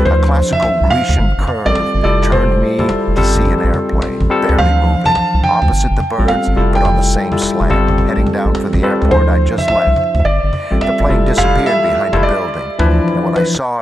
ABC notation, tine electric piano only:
X:1
M:4/4
L:1/16
Q:"Swing 16ths" 1/4=106
K:Dm
V:1 name="Tine electric piano"
[F,DEc]6- [F,DEc] z4 [G,CFA]3 [G,EFA]2- | [G,EFA]2 z [G,EFA]3 [G,CFA]6- [G,CFA] z [G,CFA]2 | [E,F,Dc]6- [E,F,Dc] z4 [G,=B,CFA]3 [G,EFA]2- | [G,EFA]2 z [G,EFA]3 [G,CFA]6- [G,CFA] z [G,CFA]2 |
[F,DEc]6- [F,DEc] z4 [G,CFA]3 [G,EFA]2 | [G,EFA]2 z3 [G,EFA]2 z3 [E,F,DE=B]2 z4 |]